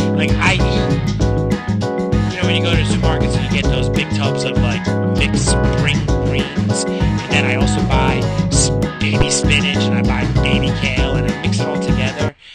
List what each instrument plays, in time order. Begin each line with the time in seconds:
Already playing: tine electric piano G#3
0.00 fingered electric bass G#2, tine electric piano C#4 F#4 B4
0.15 clean electric guitar F#3
0.28 clean electric guitar F#3 B3 D#4 G#4, kick, snare, closed hi-hat, high conga, shekere
0.45 fingered electric bass B1, clean electric guitar C#3, snare, closed hi-hat, shekere
0.59 clean electric guitar D#3, tine electric piano G#3 C#4 F#4 B4, kick, closed hi-hat, high conga, claves, shekere
0.76 clean electric guitar B3 D#4 G#4, kick, snare
0.88 fingered electric bass G#1, clean electric guitar C#3 F#3 D#4 G#4, muted clean electric guitar stroke, closed hi-hat, low conga, shekere
1.07 high conga, claves, shekere
1.20 fingered electric bass G#1, clean electric guitar D#3, tine electric piano G#3 C#4 F#4 B4, kick, snare, closed hi-hat, high conga, low conga, shekere
1.37 clean electric guitar D#3, closed hi-hat
1.50 clean electric guitar B3 D#4 G#4, snare, closed hi-hat, high conga, claves, shekere
1.68 fingered electric bass G#2, clean electric guitar F#3, closed hi-hat, shekere
1.81 tine electric piano G#3 C#4 F#4 B4, closed hi-hat, high conga, shekere
1.98 clean electric guitar F#3, muted fingered electric bass stroke, closed hi-hat, claves
2.12 fingered electric bass G#2, clean electric guitar D#3 F#3 B3 D#4 G#4, kick, open hi-hat, low conga, shekere
2.29 clean electric guitar B3 D#4 G#4, shekere
2.41 fingered electric bass G#2, clean electric guitar F#3, tine electric piano G#3 C#4 F#4 B4, closed hi-hat, high conga, claves, shekere
2.60 closed hi-hat
2.73 clean electric guitar D#3 F#3 D#4 G#4, kick, closed hi-hat, high conga, shekere
2.90 fingered electric bass B1, clean electric guitar F#3, snare, closed hi-hat, shekere
3.01 tine electric piano G#3 C#4 F#4 B4, kick, closed hi-hat, high conga, claves, shekere
3.20 clean electric guitar G#3, kick, snare, closed hi-hat, high conga
3.33 fingered electric bass G#1, clean electric guitar F#3 B3 D#4 G#4, open hi-hat, low conga, shekere
3.49 clean electric guitar F#3, snare, closed hi-hat, high conga, claves, shekere
3.63 fingered electric bass G#1, clean electric guitar C#3, tine electric piano G#3 C#4 F#4 B4, kick, snare, closed hi-hat, high conga, shekere
3.83 closed hi-hat
3.94 clean electric guitar D#3 F#3 B3 D#4 G#4, snare, closed hi-hat, high conga, claves, shekere
4.10 fingered electric bass G#2, closed hi-hat, shekere
4.23 clean electric guitar C#3, tine electric piano G#3 C#4 F#4 B4, closed hi-hat, high conga, shekere
4.42 muted fingered electric bass stroke, closed hi-hat, claves
4.55 fingered electric bass G#2, clean electric guitar D#3 F#3 B3 D#4 G#4, kick, open hi-hat, low conga, shekere
4.71 clean electric guitar F#3 B3 D#4 G#4, closed hi-hat, shekere
4.85 fingered electric bass G#2, tine electric piano G#3 C#4 F#4 B4, closed hi-hat, high conga, low conga, claves, shekere
5.04 clean electric guitar F#3
5.16 clean electric guitar F#3 D#4 G#4, kick, closed hi-hat, high conga, shekere
5.33 fingered electric bass B1, clean electric guitar C#3, snare, closed hi-hat, shekere
5.46 clean electric guitar D#3, tine electric piano G#3 C#4 F#4 B4, kick, closed hi-hat, high conga, claves, shekere
5.64 clean electric guitar B3 D#4 G#4, kick, snare
5.77 fingered electric bass G#1, clean electric guitar C#3 F#3 B3 D#4 G#4, closed hi-hat, low conga, shekere
5.94 snare, high conga, claves, shekere
6.08 fingered electric bass G#1, clean electric guitar D#3, tine electric piano G#3 C#4 F#4 B4, kick, closed hi-hat, shekere
6.25 clean electric guitar D#3, snare, closed hi-hat
6.38 clean electric guitar F#3 B3 D#4 G#4, snare, closed hi-hat, high conga, claves, shekere
6.55 fingered electric bass G#2, clean electric guitar F#3, snare, closed hi-hat, shekere
6.69 tine electric piano G#3 C#4 F#4 B4, closed hi-hat, high conga, shekere
6.86 clean electric guitar F#3, muted fingered electric bass stroke, closed hi-hat, claves
7.00 fingered electric bass G#2, clean electric guitar D#3 F#3 B3 D#4 G#4, tine electric piano A#5, kick, open hi-hat, high conga, low conga, shekere
7.17 clean electric guitar B3 D#4 G#4, snare, shekere
7.29 fingered electric bass G#2, clean electric guitar F#3, tine electric piano G#3 C#4 F#4 B4 G#5, snare, closed hi-hat, high conga, claves, shekere
7.48 closed hi-hat
7.60 clean electric guitar D#3 F#3 B3 D#4 G#4, tine electric piano F#5, kick, closed hi-hat, high conga, shekere
7.77 fingered electric bass B1, clean electric guitar F#3, snare, closed hi-hat, high conga, shekere
7.91 tine electric piano G#3 C#4 F#4 A#4 D#5, kick, closed hi-hat, low conga, claves, shekere
8.08 clean electric guitar G#3, tine electric piano D#5, kick, snare, closed hi-hat, low conga
8.21 fingered electric bass G#1, clean electric guitar F#3 B3 D#4 G#4, tine electric piano C#5, open hi-hat, low conga, shekere
8.38 clean electric guitar F#3, closed hi-hat, low conga, claves, shekere
8.52 fingered electric bass G#1, clean electric guitar C#3, tine electric piano G#3 C#4 F#4 B4, kick, closed hi-hat, high conga, low conga, shekere
8.70 closed hi-hat
8.82 clean electric guitar D#3 F#3 B3 D#4 G#4, closed hi-hat, high conga, claves, shekere
9.00 fingered electric bass G#2, closed hi-hat, shekere
9.13 clean electric guitar C#3, tine electric piano G#3 C#4 F#4 B4, snare, closed hi-hat, high conga, shekere
9.30 muted fingered electric bass stroke, closed hi-hat, claves
9.43 fingered electric bass G#2, clean electric guitar D#3 B3 D#4 G#4, kick, open hi-hat, low conga, shekere
9.60 clean electric guitar F#3 B3 D#4 G#4, closed hi-hat, shekere
9.74 fingered electric bass G#2, tine electric piano G#3 C#4 F#4 B4, snare, closed hi-hat, claves, shekere
9.92 clean electric guitar F#3
10.04 clean electric guitar B3 D#4, muted clean electric guitar stroke, kick, snare, closed hi-hat, high conga, shekere
10.08 clean electric guitar G#4
10.21 fingered electric bass B1, clean electric guitar C#3, snare, closed hi-hat, shekere
10.35 clean electric guitar D#3, tine electric piano G#3 C#4 F#4 B4, kick, closed hi-hat, high conga, claves, shekere
10.53 kick, snare, high conga
10.66 fingered electric bass G#1, clean electric guitar F#3 B3 D#4 G#4, muted clean electric guitar stroke, closed hi-hat, low conga, shekere
10.83 high conga, claves, shekere
10.96 fingered electric bass G#1, clean electric guitar D#3, tine electric piano G#3 C#4 F#4 B4, kick, closed hi-hat, high conga, low conga, shekere
11.14 clean electric guitar D#3, closed hi-hat
11.27 clean electric guitar F#3 B3 D#4 G#4, snare, closed hi-hat, high conga, claves, shekere
11.44 fingered electric bass G#2, clean electric guitar F#3, closed hi-hat, shekere
11.57 tine electric piano G#3 C#4 F#4 B4, closed hi-hat, high conga, shekere
11.75 clean electric guitar F#3, muted fingered electric bass stroke, closed hi-hat, claves
11.87 fingered electric bass G#2, clean electric guitar D#3 F#3 B3 D#4 G#4, kick, open hi-hat, low conga, shekere
12.05 clean electric guitar B3 D#4 G#4, snare, shekere
12.19 fingered electric bass G#2, tine electric piano G#3 C#4 F#4 A#4, muted clean electric guitar stroke, closed hi-hat, high conga, claves, shekere